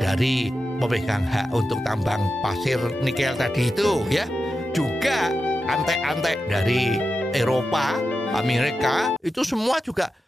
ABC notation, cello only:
X:1
M:4/4
L:1/8
Q:1/4=132
K:F
V:1 name="Cello"
C6- C z | D2 C2 D2 A2- | A2 G6 | F2 A2 G4 |
F4 A4 |]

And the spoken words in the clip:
dari pemegang hak untuk tambang pasir nikel tadi itu ya. Juga antek-antek dari Eropa, Amerika itu semua juga